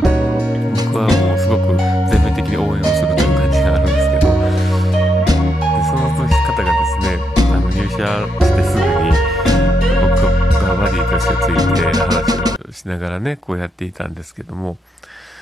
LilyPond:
<<
  \new Staff \with { instrumentName = "Electric slide guitar" } { \time 12/8 \key ees \minor \tempo 4. = 57 r4. des''4 ges''4. ees''8 des''8 ees''8 ees''8~ | ees''8 r8 ees''8 ges''8 aes''4 bes''8 bes''2 r8 | r8 aes'8 bes'8 des''8 des''2. r4 | }
  \new Staff \with { instrumentName = "Tonewheel organ" } { \time 12/8 \key ees \minor <g des' ges' ces''>8 <des' bes'>1~ <des' bes'>4. | <ges' bes' ces'' des''>8 <bes' des''>1~ <bes' des''>4. | <g d' ces'' f''>8 <bes' des'' f''>1~ <bes' des'' f''>4. | }
  \new Staff \with { instrumentName = "Upright piano" } { \time 12/8 \key ees \minor <ees' ges' des''>1. | <ees' ges' ees''>1. | <f' ges' des''>1. | }
  \new Staff \with { instrumentName = "Clean electric guitar" } { \time 12/8 \key ees \minor r4. <ees ges des' f'>8 r2 r8 <ees ges des' f'>8 r4 | r4. <ees ges des' f'>8 r2 r8 <ees ges des' f'>8 r4 | r4. <ees ges des' f'>8 r2 r8 <ees ges des' f'>8 r4 | }
  \new Staff \with { instrumentName = "Upright bass" } { \clef bass \time 12/8 \key ees \minor bes,4. ges,4. ees,4. des,4. | ges,4. ees,4. des,4. bes,,4. | ges,,4. f,,4. bes,,4. ges,,4. | }
  \new DrumStaff \with { instrumentName = "Drums" } \drummode { \time 12/8 <bd cymr>8 cymr8 <cymr sn>8 <cymr sn>8 cymr8 cymr8 <bd cymr>8 cymr8 <cymr sn>8 <cymr sn>8 cymr8 cymr8 | <bd cymr>8 cymr8 cymr8 <cymr sn>8 cymr8 cymr8 <bd cymr>8 cymr8 <cymr sn>8 <cymr sn>8 cymr8 cymr8 | <bd cymr>8 cymr8 <bd cymr sn>8 <cymr sn>8 cymr8 cymr8 <bd cymr>8 cymr8 cymr8 sn16 sn16 sn16 sn16 sn16 sn16 | }
>>